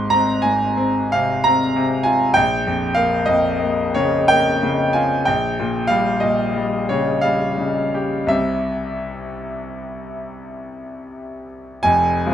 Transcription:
grand piano
Already playing: G#1 G#2 C6
0.10 C4 A#5
0.42 G#2 G#5
0.77 C4
1.12 C3 F5
1.44 C4 A#5
1.76 C3
2.03 F4 G#5
2.34 A#1 G5
2.67 F2
2.95 A#3 F5
3.26 F2 D#5
3.61 A#3
3.94 C#3 C#5
4.28 A#3 G5
4.63 C#3
4.93 F4 G#5
5.25 A#1 G5
5.59 A#2
5.87 G3 F5
6.20 A#2 D#5
6.56 G3
6.89 C#3 C#5
7.21 G3 F5
7.58 C#3
7.94 G4
8.27 C2 C3 G3 G4 E5
11.83 F1 F2 G#5
12.26 C3 G#3 F4

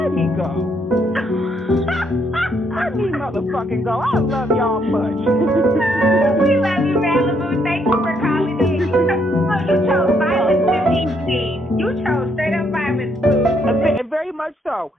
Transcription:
upright piano
Already playing: F#2 F#3 C#5
0.16 E3
0.55 F#3
0.91 A3 B4
1.29 F#3
1.69 E2 G4
2.10 B2
2.51 A2
2.93 B2
3.34 F#3
3.71 B2
4.13 D2
4.50 A2 A4
4.87 G2
5.26 A2 B4
5.47 C#5
5.64 A3 B4
6.01 A2 C#5
6.21 D5
6.39 G2 C#5
6.77 D3
6.95 A4
7.14 C#3 B4
7.51 D3
7.86 A3 A5 B5
7.92 D6
8.22 D3
8.60 F#2
8.93 F#3 B4
9.32 E3
9.68 F#3 D5
9.88 C#5
10.08 A3 D5
10.30 C#5
10.48 F#3 D5
10.68 F#5
10.86 E2 E5
11.26 B2
11.70 A2
12.07 B2
12.46 G3
12.87 B2
13.23 D2 D5
13.45 E5
13.64 A2 C#5
13.83 D5

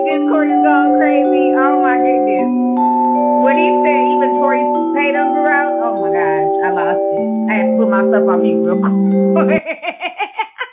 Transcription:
vibraphone
Already playing: G4 C#5 G5
0.10 D4
0.49 F#5
0.87 C5
1.25 F#4
1.62 F#5
2.00 C5
2.39 B3
2.77 A5
3.15 D5
3.54 F#4
3.94 A5
4.35 D5
4.75 E4
5.15 G5
5.56 D5
5.97 G4
6.37 G5
6.78 D5
7.17 A3
7.57 C5
7.95 G4
8.34 E4
8.72 G3
9.11 G4 C5
9.50 A3

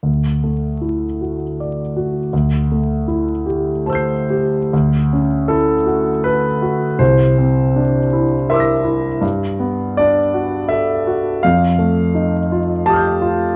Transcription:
grand piano
0.03 D2
0.44 A3
0.81 E4
1.21 F#4
1.60 D5
1.97 F#4
2.33 D2
2.72 A3
3.08 E4
3.46 G4
3.86 C5 A5 E6
3.93 G6 C7
4.30 G4
4.73 D2
5.13 C#4
5.48 E4 A4
5.86 F#4
6.24 A4 B4
6.62 F#4
6.99 C2 C5
7.38 C4
7.76 D4
8.13 E4
8.50 A#4 E5 C6 D6
8.56 E6
8.60 A#6
8.84 E4
9.21 G2
9.60 B3
9.97 D4 D5
10.34 F#4
10.69 A4 E5
11.07 F#4
11.43 F2 F5
11.79 A3
12.15 D#4
12.52 F4
12.86 G4 A5
12.90 D#6 F6
12.96 G6
13.22 F4

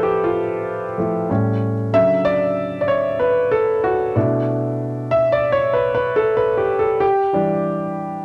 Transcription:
grand piano
Already playing: F3 A3 E4 A4 B4 C5
0.03 G4
0.24 F4
0.98 F3 A3 E4
1.30 A2 G3 C#4
1.93 C#3 D3 F#3 E5
2.25 D5
2.81 D5
2.88 C#5
3.19 B4
3.51 A4
3.84 F#4
4.16 B2 A3 D4 E4
5.11 E5
5.32 D5
5.52 C#5
5.73 B4
5.95 B4
6.16 A4
6.37 B4
6.57 G4
6.79 A4
7.00 G4
7.33 E3 G3 D4

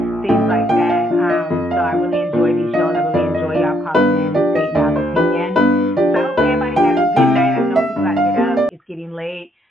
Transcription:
upright piano
Already playing: A#1 A#2
0.29 A1 A2 G5
0.50 F5
0.69 A#2 D4 G5
0.89 F5
1.10 F3 D4 F4
1.30 D#5
1.50 F2
1.71 F5
1.92 F3 D4 F4
2.12 D5
2.33 A#2 D4
2.73 F3 D4 F4 D#5
2.94 F5
3.14 F2 D5
3.34 D#5
3.54 F3 D4 F4 D5
3.95 G2 B3 B4
4.34 F3 D4 G4 D5
4.55 D#5
4.75 D2 D5
4.96 C5
5.16 F3 D4 G4 B4
5.56 G2 B3 B4
5.97 F3 D4 G4 D5
6.16 C5
6.37 D2 B4
6.76 F3 D4 G4 G5
6.97 F5
7.16 C3 E4 G5
7.36 F5
7.56 A#3 C4 G4
7.76 E5
7.96 G2
8.16 F5
8.36 A#3 C4 G4
8.57 D5

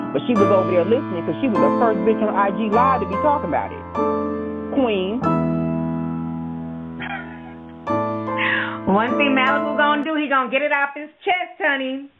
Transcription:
upright piano
Already playing: G#3 D4 E4 E5 B5 E6
0.36 A2 D5 D6
1.55 A3 C4 E4 C5 A5 C6
2.72 F2 D5 A5 D6
3.12 C5 C6
3.95 A3 D4 A4 D5 A5 D6
5.22 E2 G#3 B3 E5 B5 E6
5.26 E4
7.87 A2 D5 A5 D6
8.27 C5 A5 C6
9.08 A3 E4 D5 D6
9.47 E5 C6 E6

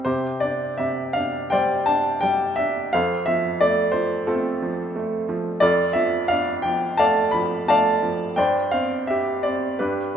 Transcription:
upright piano
0.05 C3 G4 C5
0.40 D4 D5
0.78 C3 E5
1.13 D4 F5
1.50 G3 C5 D5 G5
1.86 D4 A5
2.21 G3 G5
2.56 D4 E5
2.93 F2 A4 C5 F5
3.26 F3 E5
3.61 A3 D5
3.92 F3 C5
4.27 A3 C4 F4 A4
4.62 F3
4.96 A3
5.29 F3
5.60 F2 F4 A4 D5
5.93 F3 E5
6.28 D4 F5
6.62 F3 G5
6.97 A3 D5 F5 A5
7.31 F3 B5
7.68 A3 D5 F5 A5
8.03 F3
8.36 G2 C5 D5 G5
8.71 C4 F5
9.07 G4 E5
9.43 C4 D5
9.79 G2 D4 G4 B4

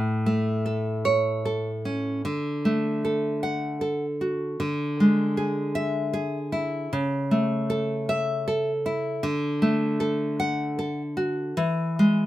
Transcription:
nylon-string guitar
Already playing: A2
0.26 A3
0.66 A4
1.05 C#5
1.45 A4
1.85 C#4
2.25 D3
2.65 A3
3.05 A4
3.43 F#5
3.81 A4
4.21 F#4
4.60 D3
5.00 G#3
5.37 G#4
5.75 E5
6.13 G#4
6.52 E4
6.93 C#3
7.31 A3
7.70 A4
8.09 E5
8.48 A4
8.86 E4
9.23 D3
9.62 A3
10.00 A4
10.40 F#5
10.79 A4
11.17 F#4
11.57 E3
11.99 G#3

